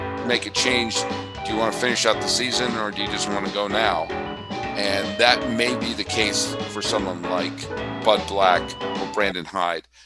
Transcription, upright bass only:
Already playing: F#2
0.17 G2
0.32 F#2
0.56 G2
0.70 F#2
0.96 A2
1.10 G2
1.34 D2
1.49 E1
1.74 B1
1.89 B1
2.13 G#1
2.28 G#1
2.53 D2
2.68 G#1
2.92 B1
3.06 C#2
3.31 D2
3.46 C#2
3.70 D2
3.85 C#2
4.10 E2
4.24 D2
4.49 B1
4.63 B1
4.88 F#2
5.03 F#2
5.27 D#2
5.42 D#2
5.66 A1
5.81 D#2
6.05 F#2
6.20 G#2
6.45 A2
6.59 G#2
6.84 A2
6.99 G#2
7.23 B2
7.38 A2
7.63 F#2
7.77 A1
8.02 E2
8.17 E2
8.41 C#2
8.56 C#2
8.80 G1
8.95 C#2
9.21 D2

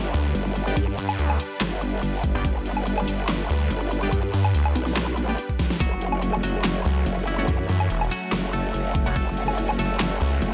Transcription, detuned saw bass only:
0.14 D2
0.98 G2
1.19 D2
2.35 G1
3.50 D2
4.34 G2
4.54 D2
6.85 C#2
7.69 F#2
7.90 E1
9.06 F#1
10.21 C#2

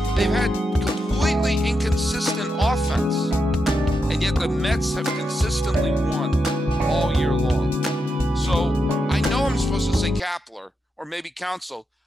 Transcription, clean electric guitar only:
0.18 C4 F#4 G#4
0.88 muted clean electric guitar stroke
1.21 B3 E4 G#4
3.31 B3 E4 G#4
3.66 D#4 A4 D5
5.06 D4 G#4 C#5
5.75 D4 G#4 C#5
6.45 muted clean electric guitar stroke
6.80 D4 G#4 C#5
8.89 D4 G#4 C#5
9.24 G4 B4 C#5

